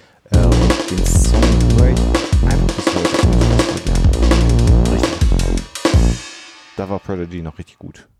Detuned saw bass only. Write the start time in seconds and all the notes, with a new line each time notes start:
0.34 A#1
0.61 A#1
0.97 F1
1.24 A#1
1.78 A#1
2.06 A#1
2.42 F1
3.23 A#1
3.50 A#1
3.87 F1
4.13 A#1
4.67 A#1
4.95 A#1
5.31 F1
5.94 A#1